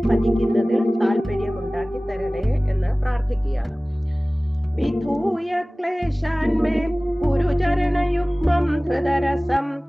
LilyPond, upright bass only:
\new Staff \with { instrumentName = "Upright bass" } { \clef bass \time 12/8 \key g \minor \tempo 4. = 50 g,,8 r4 g,,4. g,,4. d,4. | g,,8 r4 g,,4. g,,4. d,4. | }